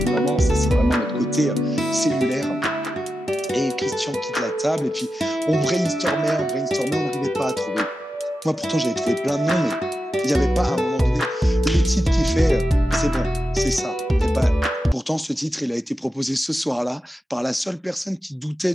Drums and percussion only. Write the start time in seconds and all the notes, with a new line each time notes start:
0.01 closed hi-hat
0.07 closed hi-hat
0.17 cross-stick
0.28 closed hi-hat
0.39 kick
0.49 closed hi-hat
0.56 closed hi-hat
0.64 closed hi-hat
0.71 kick, closed hi-hat
0.92 clap, closed hi-hat
1.35 closed hi-hat
1.57 closed hi-hat
1.78 closed hi-hat, crash
1.99 closed hi-hat
2.21 closed hi-hat
2.32 closed hi-hat
2.43 closed hi-hat
2.64 clap, closed hi-hat
2.85 clap, closed hi-hat
3.06 closed hi-hat
3.28 closed hi-hat
3.33 closed hi-hat
3.39 closed hi-hat
3.44 closed hi-hat
3.49 closed hi-hat
3.70 closed hi-hat
3.92 closed hi-hat
4.14 closed hi-hat
4.35 clap, closed hi-hat
4.78 closed hi-hat
4.99 open hi-hat
5.21 closed hi-hat
5.42 closed hi-hat
5.64 closed hi-hat
5.74 closed hi-hat
5.86 closed hi-hat
6.07 clap, closed hi-hat
6.28 clap, closed hi-hat
6.49 closed hi-hat
6.71 closed hi-hat
6.76 closed hi-hat
6.81 closed hi-hat
6.87 closed hi-hat
6.92 closed hi-hat
7.13 closed hi-hat
7.35 closed hi-hat
7.42 closed hi-hat
7.49 closed hi-hat
7.57 closed hi-hat
7.78 clap, closed hi-hat
8.21 closed hi-hat
8.42 closed hi-hat
8.64 closed hi-hat
8.85 closed hi-hat
9.06 closed hi-hat
9.17 closed hi-hat
9.28 closed hi-hat
9.49 clap, closed hi-hat
9.70 clap, closed hi-hat
9.92 closed hi-hat
10.14 closed hi-hat
10.19 closed hi-hat
10.24 closed hi-hat
10.30 closed hi-hat
10.35 closed hi-hat
10.56 closed hi-hat
10.78 closed hi-hat
10.99 kick, closed hi-hat
11.21 clap, closed hi-hat
11.42 kick
11.63 closed hi-hat
11.74 kick
11.85 open hi-hat
12.06 kick, closed hi-hat
12.27 closed hi-hat
12.39 kick
12.49 closed hi-hat
12.60 closed hi-hat
12.71 kick, closed hi-hat
12.92 clap, closed hi-hat
13.13 clap, closed hi-hat
13.35 closed hi-hat
13.57 closed hi-hat
13.62 closed hi-hat
13.67 closed hi-hat
13.73 closed hi-hat
13.78 closed hi-hat
13.99 closed hi-hat
14.10 kick
14.21 closed hi-hat
14.28 closed hi-hat
14.35 closed hi-hat
14.42 kick, closed hi-hat
14.64 clap, closed hi-hat
14.85 kick